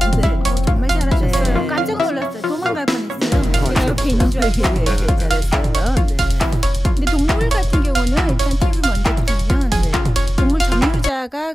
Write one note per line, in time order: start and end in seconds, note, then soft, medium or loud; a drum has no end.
0.00 0.12 F1 loud
0.00 1.56 F3 medium
0.00 1.56 C4 medium
0.00 0.04 F5 loud
0.00 open hi-hat loud
0.13 0.23 F1 medium
0.13 closed hi-hat medium
0.13 mid tom medium
0.23 0.28 E4 loud
0.23 kick loud
0.23 closed hi-hat medium
0.45 0.56 F1 loud
0.45 0.50 C#5 medium
0.45 open hi-hat loud
0.57 0.67 F1 medium
0.57 closed hi-hat medium
0.67 0.72 F4 medium
0.67 kick loud
0.67 closed hi-hat medium
0.67 mid tom medium
0.89 1.00 F1 loud
0.89 0.92 F5 loud
0.89 open hi-hat medium
1.01 1.11 F1 medium
1.01 closed hi-hat medium
1.11 1.17 E4 loud
1.11 kick loud
1.11 open hi-hat medium
1.23 mid tom medium
1.33 1.44 F1 medium
1.33 1.39 C#5 medium
1.33 open hi-hat loud
1.45 1.55 F1 medium
1.45 closed hi-hat medium
1.55 1.61 F4 medium
1.78 1.81 F5 loud
2.00 2.05 E4 loud
2.22 2.27 C#5 medium
2.44 2.49 F4 medium
2.66 2.69 F5 loud
2.88 2.93 E4 loud
2.88 snare loud
3.10 3.15 C#5 medium
3.21 snare medium
3.32 3.37 F4 medium
3.32 kick loud
3.32 closed hi-hat medium
3.32 ride medium
3.32 impact medium
3.44 closed hi-hat medium
3.54 3.65 F1 loud
3.54 3.57 F5 loud
3.54 open hi-hat loud
3.54 ride medium
3.66 3.76 F1 medium
3.66 closed hi-hat medium
3.76 3.81 E4 loud
3.76 kick loud
3.76 clap loud
3.76 closed hi-hat medium
3.76 ride medium
3.88 closed hi-hat medium
3.88 mid tom medium
3.98 4.09 F1 loud
3.98 4.03 C#5 medium
3.98 open hi-hat loud
3.98 ride medium
4.10 4.20 F1 medium
4.10 closed hi-hat medium
4.20 4.25 F4 medium
4.20 kick loud
4.20 closed hi-hat medium
4.20 ride medium
4.32 closed hi-hat medium
4.42 4.53 F1 loud
4.42 4.45 F5 loud
4.42 open hi-hat loud
4.42 ride medium
4.54 4.64 F1 medium
4.54 closed hi-hat medium
4.64 4.69 E4 loud
4.64 kick loud
4.64 clap loud
4.64 open hi-hat medium
4.64 ride medium
4.76 closed hi-hat medium
4.76 mid tom medium
4.86 4.97 F1 loud
4.86 4.92 C#5 medium
4.86 open hi-hat loud
4.86 ride medium
4.98 5.08 F1 medium
4.98 closed hi-hat medium
5.08 5.14 F4 medium
5.08 kick loud
5.08 closed hi-hat medium
5.08 ride medium
5.20 open hi-hat medium
5.30 5.41 F1 loud
5.30 5.34 F5 loud
5.30 open hi-hat loud
5.30 ride medium
5.42 5.52 F1 medium
5.42 closed hi-hat medium
5.53 5.58 E4 loud
5.53 kick loud
5.53 clap loud
5.53 closed hi-hat medium
5.53 ride medium
5.64 closed hi-hat medium
5.64 mid tom medium
5.75 5.86 F1 loud
5.75 5.80 C#5 medium
5.75 open hi-hat loud
5.75 ride medium
5.86 5.97 F1 medium
5.86 closed hi-hat medium
5.97 6.02 F4 medium
5.97 kick loud
5.97 closed hi-hat medium
5.97 ride medium
6.08 closed hi-hat medium
6.19 6.30 F1 loud
6.19 6.22 F5 loud
6.19 kick medium
6.19 open hi-hat loud
6.19 ride medium
6.30 6.41 F1 medium
6.30 closed hi-hat medium
6.41 6.46 E4 loud
6.41 kick loud
6.41 clap loud
6.41 closed hi-hat medium
6.41 ride medium
6.52 closed hi-hat medium
6.52 mid tom medium
6.63 6.74 F1 loud
6.63 6.68 C#5 medium
6.63 open hi-hat loud
6.63 ride medium
6.74 6.85 F1 medium
6.74 closed hi-hat medium
6.85 6.90 F4 medium
6.85 kick loud
6.85 closed hi-hat medium
6.85 ride medium
6.97 closed hi-hat medium
7.07 7.18 F1 loud
7.07 7.10 F5 loud
7.07 open hi-hat loud
7.07 ride medium
7.19 7.29 F1 medium
7.19 closed hi-hat medium
7.29 7.34 E4 loud
7.29 kick loud
7.29 clap loud
7.29 closed hi-hat medium
7.29 ride medium
7.41 closed hi-hat medium
7.41 mid tom loud
7.51 7.62 F1 loud
7.51 7.56 C#5 medium
7.51 open hi-hat loud
7.51 ride medium
7.63 7.73 F1 medium
7.63 closed hi-hat medium
7.73 7.78 F4 medium
7.73 kick loud
7.73 closed hi-hat medium
7.73 ride medium
7.85 closed hi-hat medium
7.95 8.06 F1 loud
7.95 7.98 F5 loud
7.95 open hi-hat loud
7.95 ride medium
8.07 8.17 F1 medium
8.07 closed hi-hat medium
8.17 8.22 E4 loud
8.17 kick loud
8.17 clap loud
8.17 open hi-hat medium
8.17 ride medium
8.29 closed hi-hat medium
8.29 mid tom loud
8.39 8.50 F1 medium
8.39 8.45 C#5 medium
8.39 open hi-hat loud
8.39 ride medium
8.51 8.61 F1 medium
8.51 closed hi-hat medium
8.61 8.67 F4 medium
8.61 kick loud
8.61 closed hi-hat medium
8.61 ride medium
8.73 open hi-hat medium
8.83 8.95 F1 loud
8.83 8.87 F5 loud
8.83 open hi-hat loud
8.83 ride medium
8.95 9.05 F1 medium
8.95 closed hi-hat soft
9.05 9.11 E4 loud
9.05 kick loud
9.05 clap loud
9.05 closed hi-hat medium
9.05 ride medium
9.17 closed hi-hat medium
9.17 mid tom loud
9.28 9.39 F1 loud
9.28 9.33 C#5 medium
9.28 open hi-hat loud
9.28 ride medium
9.39 9.49 F1 medium
9.39 closed hi-hat medium
9.50 9.55 F4 medium
9.50 kick loud
9.50 closed hi-hat medium
9.50 ride medium
9.61 closed hi-hat medium
9.72 9.83 F1 loud
9.72 9.79 G#4 medium
9.72 kick medium
9.72 open hi-hat loud
9.72 ride medium
9.83 9.94 F1 medium
9.83 closed hi-hat medium
9.94 10.02 F4 medium
9.94 kick loud
9.94 clap loud
9.94 closed hi-hat medium
9.94 ride medium
10.05 closed hi-hat medium
10.05 mid tom loud
10.16 10.27 F1 loud
10.16 10.24 C#5 medium
10.16 open hi-hat loud
10.16 ride medium
10.27 10.38 F1 medium
10.27 closed hi-hat medium
10.38 10.43 F4 medium
10.38 kick loud
10.38 closed hi-hat medium
10.38 ride medium
10.50 closed hi-hat medium
10.60 10.71 F1 loud
10.60 10.63 F5 loud
10.60 open hi-hat loud
10.60 ride medium
10.72 10.82 F1 medium
10.72 10.74 F4 medium
10.72 closed hi-hat soft
10.82 10.87 E4 loud
10.82 kick loud
10.82 clap loud
10.82 closed hi-hat medium
10.82 ride medium
10.94 closed hi-hat medium
10.94 mid tom loud
11.04 11.09 F1 loud
11.04 11.09 C#5 medium
11.04 open hi-hat loud
11.04 ride medium